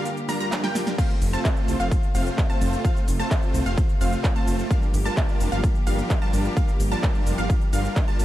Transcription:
Already playing: string section D3 A#3 G4
0.05 closed hi-hat, cabasa
0.17 closed hi-hat, cabasa
0.29 supersaw synth G3 D4 F4 A#4 A#5, synth pluck A#5, snare, open hi-hat, cabasa
0.40 supersaw synth G3 D4 F4 A#4 A#5, synth pluck A#5, closed hi-hat, cabasa
0.52 snare, clap, closed hi-hat, cabasa
0.63 supersaw synth G3 D4 F4 A#4 G5, synth pluck G5, snare, closed hi-hat
0.75 snare, open hi-hat, cabasa
0.87 snare, closed hi-hat, cabasa
0.98 string section C3 A3 F4, supersaw synth A3 C4 F4 C5 F5, synth pluck F5, kick, closed hi-hat, crash, ride, cabasa
1.10 cabasa
1.22 detuned saw bass F1, open hi-hat, ride, cabasa
1.33 supersaw synth A3 C4 F4 C5 A5, synth pluck A5, closed hi-hat, cabasa
1.45 kick, clap, closed hi-hat, ride, cabasa
1.57 closed hi-hat
1.68 detuned saw bass C2, open hi-hat, ride, cabasa
1.80 detuned saw bass F1, supersaw synth A3 C4 F4 C5 F5, synth pluck F5, closed hi-hat, cabasa
1.91 kick, closed hi-hat, ride, cabasa
2.03 closed hi-hat
2.15 detuned saw bass F1, supersaw synth A3 C4 F4 C5 F5, synth pluck F5, open hi-hat, ride, cabasa
2.26 closed hi-hat, cabasa
2.38 kick, clap, closed hi-hat, ride, cabasa
2.50 supersaw synth A3 C4 F4 C5 A5, synth pluck A5, closed hi-hat
2.61 detuned saw bass F1, open hi-hat, ride, cabasa
2.73 closed hi-hat, cabasa
2.84 supersaw synth A3 C4 F4 C5 F5, synth pluck F5, kick, closed hi-hat, ride, cabasa
2.97 cabasa
3.08 detuned saw bass F1, open hi-hat, ride, cabasa
3.19 supersaw synth A3 C4 F4 C5 A5, synth pluck A5, closed hi-hat, cabasa
3.31 kick, clap, closed hi-hat, ride, cabasa
3.43 closed hi-hat
3.54 detuned saw bass C2, open hi-hat, ride, cabasa
3.66 detuned saw bass F1, supersaw synth A3 C4 F4 C5 F5, synth pluck F5, closed hi-hat, cabasa
3.78 kick, closed hi-hat, ride, cabasa
3.89 closed hi-hat
4.01 detuned saw bass F1, supersaw synth A3 C4 F4 C5 F5, synth pluck F5, open hi-hat, ride, cabasa
4.13 closed hi-hat, cabasa
4.24 kick, clap, closed hi-hat, ride, cabasa
4.36 supersaw synth A3 C4 F4 C5 A5, synth pluck A5, closed hi-hat
4.47 detuned saw bass F1, open hi-hat, ride, cabasa
4.59 closed hi-hat, cabasa
4.71 string section F3 A#3 G4, supersaw synth G3 D4 F4 A#4 F5, synth pluck F5, kick, closed hi-hat, ride, cabasa
4.83 cabasa
4.94 detuned saw bass G1, open hi-hat, ride, cabasa
5.05 supersaw synth G3 D4 F4 A#4 A5, synth pluck A5, closed hi-hat, cabasa
5.17 kick, clap, closed hi-hat, ride, cabasa
5.29 closed hi-hat
5.40 detuned saw bass F1, open hi-hat, ride, cabasa
5.52 detuned saw bass G1, supersaw synth G3 D4 F4 A#4 F5, synth pluck F5, closed hi-hat, cabasa
5.64 kick, closed hi-hat, ride, cabasa
5.75 closed hi-hat
5.87 detuned saw bass G1, supersaw synth G3 D4 F4 A#4 F5, synth pluck F5, open hi-hat, ride, cabasa
5.98 closed hi-hat, cabasa
6.10 kick, clap, closed hi-hat, ride, cabasa
6.22 supersaw synth G3 D4 F4 A#4 A5, synth pluck A5, closed hi-hat
6.33 detuned saw bass G1, open hi-hat, ride, cabasa
6.45 closed hi-hat, cabasa
6.57 supersaw synth G3 D4 F4 A#4 F5, synth pluck F5, kick, closed hi-hat, ride, cabasa
6.68 closed hi-hat, cabasa
6.80 detuned saw bass G1, open hi-hat, ride, cabasa
6.92 supersaw synth G3 D4 F4 A#4 A5, synth pluck A5, closed hi-hat, cabasa
7.03 kick, clap, closed hi-hat, ride, cabasa
7.15 closed hi-hat
7.26 detuned saw bass F1, open hi-hat, ride, cabasa
7.38 detuned saw bass G1, supersaw synth G3 D4 F4 A#4 F5, synth pluck F5, closed hi-hat, cabasa
7.50 kick, closed hi-hat, ride, cabasa
7.61 closed hi-hat
7.73 detuned saw bass G1, supersaw synth G3 D4 F4 A#4 F5, synth pluck F5, open hi-hat, ride, cabasa
7.85 closed hi-hat, cabasa
7.96 kick, clap, closed hi-hat, ride, cabasa
8.08 supersaw synth G3 D4 F4 A#4 A5, synth pluck A5, closed hi-hat
8.19 detuned saw bass G1, open hi-hat, ride, cabasa

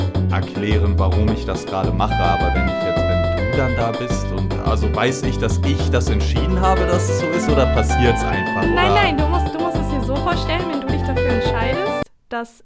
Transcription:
Already playing: nylon-string guitar F#3
0.00 nylon-string guitar C4 D4 A4
0.15 fingered electric bass F#2, nylon-string guitar F#3, pandeiro
0.29 nylon-string guitar C4 D4 A4, pandeiro
0.42 pandeiro
0.55 nylon-string guitar B3 D4 G#4, pandeiro
0.71 fingered electric bass E2, nylon-string guitar E3, pandeiro
0.86 pandeiro
0.98 pandeiro
1.12 nylon-string guitar B3 D4 G#4, pandeiro
1.27 fingered electric bass B1, nylon-string guitar B2, pandeiro
1.42 pandeiro
1.54 nylon-string guitar B3 D4 G#4, pandeiro
1.67 pandeiro
1.83 fingered electric bass A1, nylon-string guitar A2 G3 C4 E4, pandeiro
1.99 pandeiro
2.11 clarinet G5, pandeiro
2.24 nylon-string guitar G3 C4 E4, pandeiro
2.40 fingered electric bass C2, nylon-string guitar E3, pandeiro
2.55 nylon-string guitar G3 C4 E4, clarinet F5, pandeiro
2.67 clarinet E5, pandeiro
2.81 nylon-string guitar C4 E4 A4, pandeiro
2.96 fingered electric bass F1, nylon-string guitar F3, pandeiro
3.11 pandeiro
3.24 pandeiro
3.37 nylon-string guitar C4 E4 A4, clarinet C5, pandeiro
3.53 fingered electric bass F1, nylon-string guitar C3, pandeiro
3.68 pandeiro
3.81 nylon-string guitar C4 E4 A4, clarinet D5, pandeiro
3.94 pandeiro
4.10 fingered electric bass G1, nylon-string guitar G3 B3 D4 G4, pandeiro
4.25 pandeiro
4.38 pandeiro
4.51 nylon-string guitar B3 D4 G4, pandeiro
4.66 fingered electric bass D2, nylon-string guitar D3, pandeiro
4.81 nylon-string guitar B3 D4 G4, pandeiro
4.94 pandeiro
5.07 nylon-string guitar B3 D4 G4, pandeiro
5.23 fingered electric bass G1, nylon-string guitar G3 B3 D4 G4, pandeiro
5.38 pandeiro
5.50 fingered electric bass F2, pandeiro
5.63 nylon-string guitar B3 D4 G4, pandeiro
5.79 fingered electric bass E2, nylon-string guitar D3, pandeiro
5.94 pandeiro
6.06 fingered electric bass D2, nylon-string guitar B3 D4 G4, pandeiro
6.20 pandeiro
6.35 fingered electric bass C2, nylon-string guitar C3 B3 E4 G4, cavaquinho E4 B4 C5 E5, pandeiro
6.49 cavaquinho B4 C5 E5, pandeiro
6.62 clarinet A4, muted cavaquinho stroke, pandeiro
6.75 nylon-string guitar B3 E4 G4, cavaquinho B4 C5 E5, pandeiro
6.91 fingered electric bass G2, nylon-string guitar G2, cavaquinho E4 B4 C5 E5, pandeiro
7.06 nylon-string guitar B3 E4 G4, cavaquinho B4 C5 E5, clarinet B4, pandeiro
7.20 clarinet C5, pandeiro
7.32 nylon-string guitar A3 C4 F#4, cavaquinho B4 C5 E5, pandeiro
7.42 clarinet F#5
7.48 fingered electric bass D2, nylon-string guitar D3, cavaquinho D4 C5 D5 F#5, clarinet E5, pandeiro
7.63 cavaquinho C5 D5 F#5, pandeiro
7.76 clarinet F#5, muted cavaquinho stroke, pandeiro
7.89 nylon-string guitar A3 C4 F#4, cavaquinho C5 D5 F#5, clarinet G5, pandeiro
8.04 fingered electric bass A1, nylon-string guitar A2, cavaquinho D4 C5 D5 F#5, pandeiro
8.19 nylon-string guitar A3 C4 F#4, cavaquinho C5 D5 F#5, pandeiro
8.32 cavaquinho D4 C5 D5 F#5, clarinet A5, pandeiro
8.46 pandeiro
8.61 fingered electric bass G1, nylon-string guitar G3 D4 G4 A4, cavaquinho D4 A4 D5 G5, pandeiro
8.76 cavaquinho A4 D5 G5, pandeiro
8.89 muted cavaquinho stroke, pandeiro
9.02 nylon-string guitar D4 G4 A4, cavaquinho A4 D5 G5, pandeiro
9.17 fingered electric bass D2, nylon-string guitar D3, cavaquinho D4 A4 D5 G5, pandeiro
9.33 nylon-string guitar D4 G4 A4, cavaquinho A4 D5 G5, pandeiro
9.46 pandeiro
9.58 nylon-string guitar C4 E4 C5, cavaquinho A4 D5 G5, pandeiro
9.74 fingered electric bass G1, nylon-string guitar G3, cavaquinho E4 G4 C5 E5, pandeiro
9.89 cavaquinho G4 C5 E5, pandeiro
10.01 muted cavaquinho stroke, pandeiro
10.14 nylon-string guitar C4 E4 C5, cavaquinho G4 C5 E5, pandeiro
10.30 fingered electric bass G1, nylon-string guitar G3, cavaquinho E4 G4 C5 E5, pandeiro
10.45 cavaquinho G4 C5 E5, pandeiro
10.58 nylon-string guitar C4 E4 C5, cavaquinho E4 G4 C5 E5, pandeiro
10.73 pandeiro
10.87 fingered electric bass F1, nylon-string guitar F3 C4 G4 A4, cavaquinho G4 A4 F5 A5, pandeiro
11.01 cavaquinho G4 F5 A5, pandeiro
11.15 clarinet B4, muted cavaquinho stroke, pandeiro
11.28 nylon-string guitar C4 G4 A4, cavaquinho G4 F5 A5, pandeiro
11.44 fingered electric bass F#1, nylon-string guitar C3, cavaquinho G4 A4 F5 A5, pandeiro
11.59 nylon-string guitar C4 G4 A4, cavaquinho G4 F5 A5, clarinet C5, pandeiro
11.73 clarinet D5, pandeiro
11.85 nylon-string guitar B3 D4 A4, cavaquinho G4 F5 A5, pandeiro

